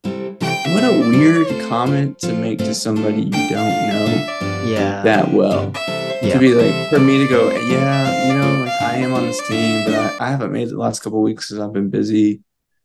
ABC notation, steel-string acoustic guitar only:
X:1
M:4/4
L:1/16
Q:"Swing" 1/4=164
K:C
V:1 name="Steel-string acoustic guitar"
[C,E,G,CEA]2 z2 [C,E,G,CEA] z3 [C,E,G,CEA]2 z2 [C,E,G,CEA] z3 | [F,A,CFA]2 z2 [F,A,CFA] z3 [F,A,CFA]2 z2 [F,A,CFA] z3 | [D,A,DFA]2 z2 [D,A,DFA] z3 [D,A,DFA]2 z2 [D,A,DFA] z3 | [G,,D,F,B,DG]2 z2 [G,,D,F,B,DG] z3 [G,,D,F,B,DG]2 z2 [G,,D,F,B,DG] z3 |
[C,E,G,CEA]2 z2 [C,E,G,CEA] z3 [C,E,G,CEA]2 z2 [C,E,G,CEA] z3 | [F,A,CFA]2 z2 [F,A,CFA] z3 [F,A,CFA]2 z2 [F,A,CFA] z3 | [D,A,DFA]2 z2 [D,A,DFA] z3 [D,A,DFA]2 z2 [D,A,DFA] z3 |]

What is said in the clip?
what a weird comment to make to somebody you don't know Yeah. that well. yeah. To be like for me to go, yeah, you know, like I am on this team, but I, I haven't made it the last couple weeks because I've been busy.